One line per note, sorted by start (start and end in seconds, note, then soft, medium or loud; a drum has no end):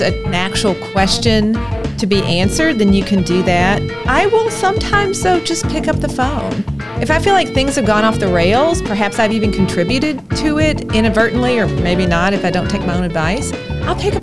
0.00 0.93 A4 medium
0.08 muted overdriven electric guitar stroke soft
0.08 kick loud
0.08 closed hi-hat medium
0.25 0.37 F#1 loud
0.25 0.37 A#3 medium
0.25 0.37 E4 medium
0.25 0.38 A4 medium
0.38 muted overdriven electric guitar stroke soft
0.38 closed hi-hat medium
0.54 0.66 A#1 medium
0.54 muted overdriven electric guitar stroke soft
0.54 closed hi-hat medium
0.68 snare medium
0.68 closed hi-hat medium
0.84 muted overdriven electric guitar stroke soft
0.84 closed hi-hat soft
0.96 1.22 A1 medium
0.96 1.18 A#3 medium
0.96 1.13 E4 medium
0.96 1.12 A4 medium
0.96 kick medium
0.96 open hi-hat medium
1.13 muted overdriven electric guitar stroke soft
1.13 closed hi-hat soft
1.26 1.40 F#1 loud
1.26 muted overdriven electric guitar stroke soft
1.26 kick medium
1.26 closed hi-hat medium
1.42 muted overdriven electric guitar stroke soft
1.42 closed hi-hat soft
1.55 1.69 F#2 loud
1.55 1.66 A#3 medium
1.55 1.67 E4 medium
1.55 1.67 A#4 medium
1.55 kick loud
1.55 closed hi-hat medium
1.71 1.81 A#3 medium
1.71 1.81 E4 medium
1.71 1.80 A4 medium
1.71 kick medium
1.71 closed hi-hat soft
1.84 1.99 C#2 loud
1.84 muted overdriven electric guitar stroke soft
1.84 snare loud
1.84 closed hi-hat medium
2.00 muted overdriven electric guitar stroke medium
2.00 closed hi-hat soft
2.12 2.30 E1 medium
2.12 2.28 A#3 medium
2.12 2.28 E4 medium
2.12 2.28 A4 medium
2.12 closed hi-hat medium
2.30 2.41 F1 medium
2.30 muted overdriven electric guitar stroke soft
2.30 snare soft
2.30 closed hi-hat soft
2.43 2.57 F#1 loud
2.43 2.86 A#3 medium
2.43 2.87 C#4 medium
2.43 2.87 E4 medium
2.43 2.51 F#4 medium
2.43 2.60 A#4 loud
2.43 muted overdriven electric guitar stroke soft
2.43 kick loud
2.43 closed hi-hat medium
2.50 2.90 A4 medium
2.59 2.71 A#3 medium
2.59 2.71 E4 medium
2.59 3.03 A4 medium
2.59 2.71 A#4 medium
2.72 muted overdriven electric guitar stroke soft
2.72 closed hi-hat medium
2.88 3.00 A1 medium
2.88 muted overdriven electric guitar stroke soft
2.88 kick medium
2.88 closed hi-hat soft
3.01 3.18 C#5 loud
3.01 snare loud
3.01 closed hi-hat medium
3.17 3.29 A1 medium
3.17 3.60 A#4 loud
3.17 muted overdriven electric guitar stroke soft
3.17 closed hi-hat soft
3.30 3.45 A#3 medium
3.30 3.87 A#3 medium
3.30 3.87 C#4 medium
3.30 3.45 E4 medium
3.30 3.87 E4 medium
3.30 3.38 F#4 medium
3.30 3.46 A4 medium
3.30 closed hi-hat medium
3.38 3.90 A4 medium
3.47 3.58 F#1 medium
3.47 muted overdriven electric guitar stroke medium
3.47 closed hi-hat medium
3.60 3.85 F#1 loud
3.60 3.74 A#3 medium
3.60 3.75 E4 medium
3.60 4.02 A4 medium
3.60 3.75 A4 medium
3.60 kick medium
3.60 closed hi-hat loud
3.76 muted overdriven electric guitar stroke soft
3.76 closed hi-hat soft
3.89 4.00 A#3 medium
3.89 4.01 E4 medium
3.89 4.01 A#4 medium
3.89 closed hi-hat medium
4.05 4.16 A1 medium
4.05 4.47 A#4 loud
4.05 muted overdriven electric guitar stroke soft
4.05 kick medium
4.05 closed hi-hat soft
4.18 snare loud
4.18 closed hi-hat medium
4.35 muted overdriven electric guitar stroke medium
4.35 closed hi-hat soft
4.47 4.68 A#3 medium
4.47 4.64 E4 medium
4.47 5.60 A4 medium
4.47 4.63 A4 medium
4.47 closed hi-hat medium
4.63 4.70 E4 medium
4.63 4.70 A4 medium
4.63 muted overdriven electric guitar stroke soft
4.63 snare soft
4.63 closed hi-hat medium
4.76 4.84 A3 medium
4.76 5.20 C#4 medium
4.76 5.20 E4 medium
4.76 5.20 A4 medium
4.76 muted overdriven electric guitar stroke soft
4.76 kick loud
4.76 closed hi-hat medium
4.83 5.23 A#3 medium
4.93 5.04 F#1 medium
4.93 5.04 A#3 medium
4.93 5.05 E4 medium
4.93 5.04 A4 medium
5.05 muted overdriven electric guitar stroke soft
5.05 closed hi-hat medium
5.21 5.33 A#1 medium
5.21 muted overdriven electric guitar stroke soft
5.21 closed hi-hat medium
5.34 snare loud
5.34 closed hi-hat medium
5.51 muted overdriven electric guitar stroke soft
5.51 closed hi-hat soft
5.63 5.89 A1 medium
5.63 5.78 A#3 medium
5.63 6.20 A#3 loud
5.63 6.20 C#4 loud
5.63 5.79 E4 medium
5.63 6.21 E4 medium
5.63 6.21 A4 loud
5.63 5.79 A4 medium
5.63 kick loud
5.63 closed hi-hat medium
5.80 muted overdriven electric guitar stroke soft
5.80 closed hi-hat medium
5.93 6.07 F#1 loud
5.93 muted overdriven electric guitar stroke soft
5.93 kick medium
5.93 closed hi-hat loud
6.09 muted overdriven electric guitar stroke soft
6.09 closed hi-hat soft
6.22 6.36 F#2 loud
6.22 6.34 A#3 medium
6.22 6.34 E4 medium
6.22 6.34 A#4 medium
6.22 kick loud
6.22 closed hi-hat medium
6.38 6.48 A#3 medium
6.38 6.48 E4 medium
6.38 6.48 A4 medium
6.38 closed hi-hat medium
6.51 muted overdriven electric guitar stroke soft
6.51 muted slap bass stroke soft
6.51 snare loud
6.51 closed hi-hat medium
6.68 6.79 C#2 medium
6.68 muted overdriven electric guitar stroke medium
6.68 closed hi-hat soft
6.80 7.01 A#3 medium
6.80 6.96 E4 medium
6.80 6.95 A4 loud
6.80 closed hi-hat medium
6.96 7.10 F1 medium
6.96 7.03 E4 medium
6.96 7.03 A4 medium
6.96 muted overdriven electric guitar stroke soft
6.96 snare soft
6.96 closed hi-hat soft
7.09 7.24 F#1 loud
7.09 7.53 A#3 medium
7.09 7.53 C#4 medium
7.09 7.53 E4 medium
7.09 7.54 A4 medium
7.09 7.16 A#4 loud
7.09 muted overdriven electric guitar stroke soft
7.09 kick loud
7.09 closed hi-hat medium
7.26 7.38 A#3 medium
7.26 7.38 E4 medium
7.26 7.68 A4 loud
7.26 7.39 A#4 medium
7.38 muted overdriven electric guitar stroke soft
7.38 closed hi-hat medium
7.55 7.67 A1 medium
7.55 muted overdriven electric guitar stroke soft
7.55 kick medium
7.55 closed hi-hat soft
7.68 7.85 C#5 loud
7.68 snare loud
7.68 closed hi-hat medium
7.84 7.96 A1 medium
7.84 7.97 A#4 medium
7.84 muted overdriven electric guitar stroke medium
7.84 closed hi-hat soft
7.97 8.12 A#3 medium
7.97 8.54 A#3 medium
7.97 8.54 C#4 medium
7.97 8.12 E4 medium
7.97 8.54 E4 medium
7.97 8.54 A4 loud
7.97 8.12 A4 medium
7.97 8.28 A#4 loud
7.97 closed hi-hat medium
8.13 8.25 F#1 medium
8.13 muted overdriven electric guitar stroke medium
8.13 closed hi-hat medium
8.26 8.52 F#1 loud
8.26 8.41 A#3 medium
8.26 8.42 E4 medium
8.26 8.56 A4 loud
8.26 8.41 A4 medium
8.26 kick medium
8.26 closed hi-hat loud
8.43 muted overdriven electric guitar stroke soft
8.43 closed hi-hat soft
8.55 8.67 A#3 medium
8.55 8.68 E4 medium
8.55 8.86 F#4 medium
8.55 8.68 A#4 medium
8.55 closed hi-hat medium
8.72 8.83 A1 medium
8.72 muted overdriven electric guitar stroke medium
8.72 kick medium
8.72 closed hi-hat medium
8.85 9.15 A#4 medium
8.85 snare loud
8.85 closed hi-hat medium
9.01 muted overdriven electric guitar stroke soft
9.01 closed hi-hat soft
9.14 9.29 A#3 medium
9.14 9.29 E4 medium
9.14 9.98 A4 medium
9.14 9.29 A4 loud
9.14 closed hi-hat medium
9.31 9.37 E4 medium
9.31 9.37 A4 medium
9.31 muted overdriven electric guitar stroke medium
9.31 snare soft
9.31 closed hi-hat medium
9.43 9.87 A#3 medium
9.43 9.87 C#4 medium
9.43 9.87 E4 medium
9.43 9.87 F#4 medium
9.43 muted overdriven electric guitar stroke soft
9.43 kick loud
9.43 closed hi-hat medium
9.59 9.71 F#1 loud
9.59 9.71 A#3 medium
9.59 9.71 E4 medium
9.59 9.71 A4 medium
9.72 muted overdriven electric guitar stroke soft
9.72 closed hi-hat medium
9.88 10.00 A#1 loud
9.88 muted overdriven electric guitar stroke medium
9.88 closed hi-hat soft
10.03 snare loud
10.03 closed hi-hat medium
10.18 muted overdriven electric guitar stroke soft
10.18 closed hi-hat soft
10.30 10.57 A1 medium
10.30 10.45 A#3 medium
10.30 10.87 A#3 medium
10.30 10.87 C#4 medium
10.30 10.46 E4 medium
10.30 10.88 E4 medium
10.30 10.46 A4 medium
10.30 10.88 A4 loud
10.30 kick loud
10.30 open hi-hat medium
10.47 muted overdriven electric guitar stroke soft
10.47 closed hi-hat soft
10.60 10.75 F#1 loud
10.60 muted overdriven electric guitar stroke soft
10.60 kick medium
10.60 closed hi-hat loud
10.76 muted overdriven electric guitar stroke soft
10.76 closed hi-hat soft
10.89 11.04 F#2 loud
10.89 11.01 A#3 medium
10.89 11.01 E4 medium
10.89 11.02 A#4 medium
10.89 kick medium
10.89 closed hi-hat medium
11.06 11.16 A#3 medium
11.06 11.15 E4 medium
11.06 11.15 A4 medium
11.06 kick medium
11.06 closed hi-hat soft
11.19 11.46 A4 medium
11.19 11.36 A4 medium
11.19 muted overdriven electric guitar stroke soft
11.19 muted slap bass stroke soft
11.19 snare loud
11.19 closed hi-hat loud
11.35 11.46 C#2 medium
11.35 11.48 F#4 medium
11.35 muted overdriven electric guitar stroke soft
11.35 closed hi-hat soft
11.48 11.62 A#3 medium
11.48 11.63 E4 loud
11.48 11.79 F#4 loud
11.48 11.63 A4 medium
11.48 11.75 C#5 medium
11.48 closed hi-hat medium
11.64 11.75 C#2 medium
11.64 11.70 E4 medium
11.64 11.71 A4 medium
11.64 muted overdriven electric guitar stroke soft
11.64 snare soft
11.64 closed hi-hat medium
11.77 12.17 D2 medium
11.77 14.20 C#3 medium
11.77 14.20 F#3 medium
11.77 12.05 A3 medium
11.77 12.04 C#4 medium
11.77 12.05 C#4 medium
11.77 12.05 E4 medium
11.77 14.20 E4 medium
11.77 12.06 F#4 medium
11.77 12.05 F#4 medium
11.77 11.94 A4 loud
11.77 12.05 A4 medium
11.77 kick loud
11.77 closed hi-hat medium
11.94 12.34 D5 medium
11.94 closed hi-hat soft
12.06 kick medium
12.06 closed hi-hat medium
12.23 muted overdriven electric guitar stroke soft
12.23 closed hi-hat medium
12.35 12.92 A3 medium
12.35 12.92 C#4 medium
12.35 12.92 E4 medium
12.35 12.92 F#4 medium
12.35 12.82 C#5 loud
12.35 muted overdriven electric guitar stroke soft
12.35 snare loud
12.35 closed hi-hat medium
12.52 muted overdriven electric guitar stroke soft
12.52 closed hi-hat soft
12.65 12.90 C#2 medium
12.65 12.76 C#4 medium
12.65 12.77 F#4 medium
12.65 12.77 B4 medium
12.65 closed hi-hat medium
12.81 12.91 C#4 soft
12.81 12.91 F#4 soft
12.81 12.90 A4 medium
12.81 12.93 B4 loud
12.81 closed hi-hat soft
12.93 12.98 A4 loud
12.93 muted overdriven electric guitar stroke soft
12.93 kick medium
12.93 closed hi-hat loud
13.10 13.49 A4 medium
13.23 13.35 C#4 medium
13.23 13.35 F#4 soft
13.23 13.36 A4 medium
13.23 muted slap bass stroke soft
13.23 kick loud
13.23 closed hi-hat medium
13.40 13.51 E2 medium
13.40 muted overdriven electric guitar stroke medium
13.40 closed hi-hat soft
13.53 13.81 B4 medium
13.53 muted overdriven electric guitar stroke soft
13.53 snare loud
13.53 closed hi-hat medium
13.69 13.82 D2 medium
13.69 muted overdriven electric guitar stroke soft
13.82 13.98 C2 medium
13.82 13.97 C#4 medium
13.82 13.97 F#4 loud
13.82 13.98 A4 loud
13.82 13.89 B4 loud
13.82 kick medium
13.82 open hi-hat medium
13.98 14.09 C#2 medium
13.98 muted overdriven electric guitar stroke soft
13.98 snare soft
13.98 closed hi-hat soft
14.09 14.20 D2 loud
14.09 14.20 A3 medium
14.09 14.20 C#4 medium
14.09 14.20 E4 medium
14.09 14.20 F#4 medium
14.09 14.20 A4 medium
14.09 14.11 B4 medium
14.09 kick loud
14.09 closed hi-hat medium
14.13 14.20 F#4 medium
14.13 14.20 A4 medium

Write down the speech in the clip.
a, an actual question to be answered, then you can do that. I will sometimes, though, just pick up the phone. If I feel like things have gone off the rails, perhaps I've even contributed to it inadvertently, or maybe not if I don't take my own advice, I'll pick up